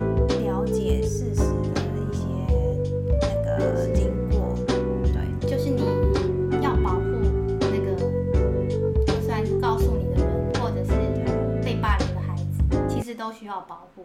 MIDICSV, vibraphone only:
0, 0, Header, 1, 2, 480
1, 0, Start_track
1, 0, Key_signature, 1, "major"
1, 0, Tempo, 731707
1, 1631, Time_signature, 4, 2, 24, 8
1, 8543, End_track
2, 0, Start_track
2, 0, Title_t, "Vibraphone"
2, 0, Program_c, 0, 11
2, 0, Note_on_c, 0, 67, 73
2, 118, Note_on_c, 0, 71, 99
2, 125, Note_off_c, 0, 67, 0
2, 441, Note_on_c, 0, 69, 87
2, 445, Note_off_c, 0, 71, 0
2, 682, Note_on_c, 0, 68, 76
2, 683, Note_off_c, 0, 69, 0
2, 1370, Note_off_c, 0, 68, 0
2, 1639, Note_on_c, 0, 71, 87
2, 2044, Note_off_c, 0, 71, 0
2, 2050, Note_on_c, 0, 74, 101
2, 2371, Note_off_c, 0, 74, 0
2, 2372, Note_on_c, 0, 72, 86
2, 2564, Note_off_c, 0, 72, 0
2, 2572, Note_on_c, 0, 72, 59
2, 2597, Note_off_c, 0, 72, 0
2, 2609, Note_on_c, 0, 71, 81
2, 3294, Note_off_c, 0, 71, 0
2, 3563, Note_on_c, 0, 71, 89
2, 3960, Note_on_c, 0, 67, 75
2, 3966, Note_off_c, 0, 71, 0
2, 4039, Note_off_c, 0, 67, 0
2, 4040, Note_on_c, 0, 66, 85
2, 4525, Note_on_c, 0, 67, 81
2, 4530, Note_off_c, 0, 66, 0
2, 5212, Note_off_c, 0, 67, 0
2, 5252, Note_on_c, 0, 71, 107
2, 5688, Note_off_c, 0, 71, 0
2, 5696, Note_on_c, 0, 71, 74
2, 5719, Note_off_c, 0, 71, 0
2, 5722, Note_on_c, 0, 69, 91
2, 6203, Note_on_c, 0, 67, 87
2, 6210, Note_off_c, 0, 69, 0
2, 6444, Note_off_c, 0, 67, 0
2, 6446, Note_on_c, 0, 71, 87
2, 7132, Note_off_c, 0, 71, 0
2, 8543, End_track
0, 0, End_of_file